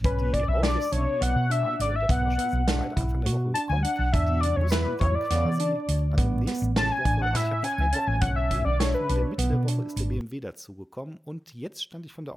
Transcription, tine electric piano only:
\new Staff \with { instrumentName = "Tine electric piano" } { \time 7/8 \key b \dorian \tempo 4 = 103 cis'4 d'8 d'8 b8 d'4 | b8 b8 d'8 e'8 fis'8 d'8 d'8 | d'4 e'8 e'8 b8 d'4 | b8 b8 cis'8 d'8 e'8 cis'8 cis'8 |
cis'4 d'8 d'8 b8 d'4 | }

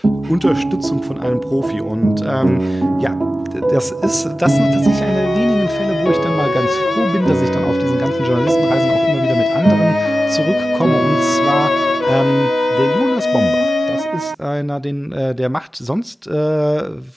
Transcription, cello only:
\new Staff \with { instrumentName = "Cello" } { \time 6/8 \key cis \dorian \tempo 4. = 50 r2. | r2. | gis'8 fis'8 e'8 gis'8 fis'8 e'8 | dis'8 cis'8 e'2 |
dis'8 cis'8 b8 e'4. | dis'4. b8 cis'8 dis'8 | }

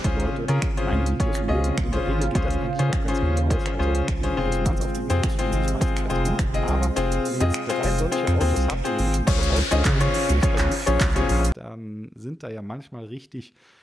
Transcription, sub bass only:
\new Staff \with { instrumentName = "Sub bass" } { \clef bass \time 4/4 \key des \lydian \tempo 4 = 104 des,8 r16 des16 r8 des,8 r8 des,8 c,8 aes,,8 | des,8 r16 des16 r8 ees,8. r16 des,8 c,8 f,,8~ | f,,8 r16 f,16 r8 aes,,8 r8 f,,8 f,,8 c,8 | f,,8 r16 f,16 r8 f,,8 r16 f,16 ees,16 c,16 f,,16 r16 aes,,8 |
des,8. des,16 des8 r16 des,16 r16 des,16 r16 bes,,16 c,8 bes,,8 | }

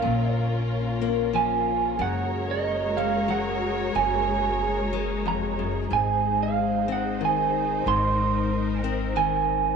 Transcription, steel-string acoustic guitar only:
\new Staff \with { instrumentName = "Steel-string acoustic guitar" } { \clef bass \time 3/4 \key ges \lydian \tempo 4 = 92 << { r4. bes4. | r4. aes4.~ | aes4. aes4.~ | aes4. c'4. |
r4. c'4. | } \\ { bes,2 f4 | ges,2 ges4 | ges,2 f,8 ges,8 | aes,2 ees4 |
aes,2 ees4 | } >> }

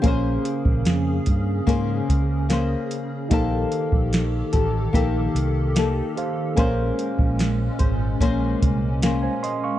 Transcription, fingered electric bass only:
\new Staff \with { instrumentName = "Fingered electric bass" } { \clef bass \time 4/4 \key bes \dorian \tempo 4 = 73 bes,,8 r16 bes,,16 f,8 g,8 aes,8 des,4 r8 | bes,,8 r16 bes,,8. a,,8 bes,,8 c,4 r8 | bes,,8 r16 bes,,8. aes,,8 bes,,8 c,4 r8 | }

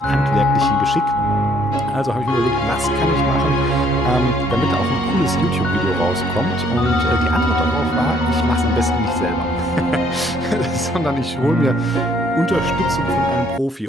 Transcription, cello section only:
\new Staff \with { instrumentName = "Cello section" } { \clef bass \time 4/4 \key cis \minor \tempo 4 = 106 cis4 r4 gis,4 r4 | \key bes \minor des1 | ges,1 | dis,1 |
f,2.~ f,8 r8 | bes,4 r4 f,4 r4 | }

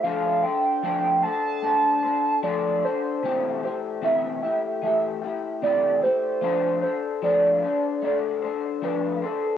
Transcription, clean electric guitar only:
\new Staff \with { instrumentName = "Clean electric guitar" } { \time 4/4 \key f \lydian \tempo 4 = 75 <f a d' a' c''>8 <d' a' c''>8 <f a d' a' c''>8 <d' a' c''>8 <a d' a' c''>8 <d' a' c''>8 <f a d' a' c''>8 <d' a' c''>8 | <c e a e' g'>8 <a e' g'>8 <c e a e' g'>8 <a e' g'>8 <e a e' g'>8 <a e' g'>8 <c e a e' g'>8 <a e' g'>8 | <f a d' a' c''>8 <d' a' c''>8 <f a d' a' c''>8 <d' a' c''>8 <a d' a' c''>8 <d' a' c''>8 <f a d' a'>8 <d' a' c''>8 | }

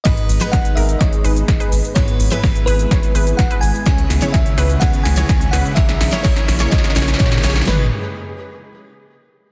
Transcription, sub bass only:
\new Staff \with { instrumentName = "Sub bass" } { \clef bass \time 4/4 \key gis \minor \tempo 4 = 126 gis,,8 gis,,8 gis,,8 gis,,8 gis,,8 gis,,8 gis,,8 gis,,8 | gis,,8 gis,,8 gis,,8 gis,,8 gis,,8 gis,,8 gis,,8 gis,,8 | cis,8 cis,8 cis,8 cis,8 cis,8 cis,8 cis,8 cis,8 | ais,,8 ais,,8 ais,,8 ais,,8 ais,,8 ais,,8 ais,8 ais,,8 |
gis,,8 r2. r8 | }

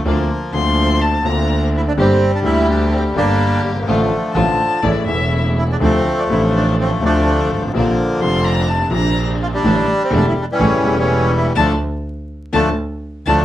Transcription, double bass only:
\new Staff \with { instrumentName = "Double bass" } { \clef bass \time 4/4 \key d \minor \tempo 4 = 125 d,8 r8 d,4. d,4. | g,,8 r8 d,4. g,,4 g,,8 | a,,8 r8 a,,8 r8 a,,8 e,,4. | d,8 r8 a,,4. d,4 gis,,8 |
bes,,8 r8 f,,4. bes,,4. | a,,8 r8 e,,8 r8 a,,8 e,,4. | d,8 r4. d,8 r4 d,8 | }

